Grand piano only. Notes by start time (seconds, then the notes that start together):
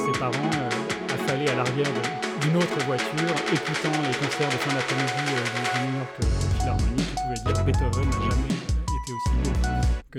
Already playing: C#3 A3 B3 G#4
0.13 F#3 A3 E4 G#4
0.41 F#3 A3 E4
0.45 G#4
0.89 F#3 A3 E4 G#4
1.17 F#3 A3 E4 G#4
1.65 F#3 A3 E4 G#4
1.93 F#3 A3 E4
1.97 G#4
2.41 F#3 A3 E4 G#4
2.69 F#3 A3 E4
2.73 G#4
3.17 F#3 A3 E4 G#4
3.45 F#3 A3 E4
3.49 G#4
3.55 F#3 A3 E4 G#4
3.83 F#3 A3 E4
3.87 G#4
3.93 F#3 A3 E4 G#4
4.21 F#3 A3 E4 G#4
4.31 F#3 A3 E4 G#4
4.59 F#3 A3 E4
4.63 G#4
4.69 F#3 A3 E4 G#4
4.88 F#3 A3 E4 G#4
5.07 F#3 A3 E4 G#4
5.26 F#3 A3 E4 G#4
5.45 F#3 A3 E4 G#4
5.64 F#3 A3 E4 G#4